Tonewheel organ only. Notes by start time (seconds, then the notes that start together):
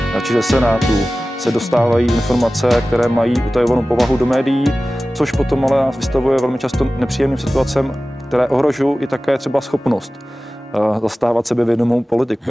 Already playing: A#4 F#5 C#6
2.09 G#3 D#4 F#4 C5
4.66 A#3 C#4
7.46 C#3 C#4 D#4 F4